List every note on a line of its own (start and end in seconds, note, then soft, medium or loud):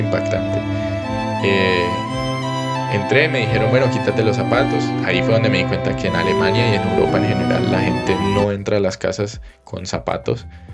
0.01 0.92 G#2 soft
0.01 0.35 D4 soft
0.01 0.36 E4 soft
0.01 1.06 E5 medium
0.36 1.03 D4 soft
0.36 1.03 E4 soft
1.04 1.95 A2 soft
1.04 1.37 C4 soft
1.04 1.38 E4 soft
1.04 1.40 A5 medium
1.38 2.06 C4 soft
1.38 2.07 E4 soft
1.38 2.08 B5 medium
2.07 2.96 C3 soft
2.07 2.41 C4 soft
2.07 2.42 E4 soft
2.07 2.44 C6 medium
2.42 3.40 C4 soft
2.42 3.40 E4 soft
2.42 2.77 B5 medium
2.76 3.11 A5 medium
3.08 3.97 C3 soft
3.08 3.74 G5 medium
3.42 4.07 C4 soft
3.42 4.08 E4 soft
3.75 4.11 A5 medium
4.09 4.97 B2 soft
4.09 5.09 G5 medium
4.41 5.06 D4 soft
4.41 5.08 F4 soft
5.08 5.95 C3 medium
5.08 5.39 C4 soft
5.08 5.41 E4 soft
5.40 6.04 C4 soft
5.40 6.06 E4 soft
6.05 7.08 A2 soft
6.05 6.24 E3 soft
6.05 7.10 E4 soft
6.05 6.42 B5 medium
6.22 6.41 G3 soft
6.40 6.58 A3 soft
6.40 6.76 A5 medium
6.57 6.75 C4 soft
6.73 6.91 A3 soft
6.73 7.10 G5 medium
6.90 7.06 G3 soft
7.06 8.05 B2 soft
7.06 7.25 D#3 medium
7.06 8.07 D#4 soft
7.06 7.75 F#5 medium
7.23 7.41 F#3 soft
7.39 7.58 B3 soft
7.56 7.73 F#3 soft
7.72 7.90 D#3 soft
7.72 8.08 A5 medium
7.88 8.04 F#3 soft
8.04 8.45 E2 soft
8.04 8.22 E3 soft
8.04 8.45 G4 soft
8.04 8.41 B5 medium
8.21 8.38 G3 soft
8.37 8.45 B3 soft
8.37 8.45 A5 medium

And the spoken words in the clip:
impactante. Eh, Entré, me dijeron, bueno, quítate los zapatos. Ahí fue donde me di cuenta que en Alemania y en Europa en general la gente no entra a las casas con zapatos,